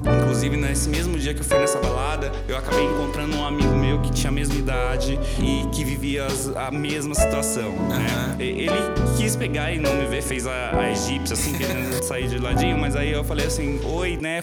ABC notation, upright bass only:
X:1
M:4/4
L:1/8
Q:"Swing" 1/4=68
K:Bm
V:1 name="Upright bass" clef=bass
B,,,3 z F,,,4 | E,,,4 A,,,4 | D,,4 B,,,4 | E,,3 B,,, A,,,4 |]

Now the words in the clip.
Inclusive, nesse mesmo dia que eu fui nessa balada, eu acabei encontrando um amigo meu que tinha a mesma idade e que vivia as, a mesma situação, uhum. né? Ele quis pegar e não me ver, fez a, a egípcia, assim, querendo sair de ladinho, mas aí eu falei assim, oi, né?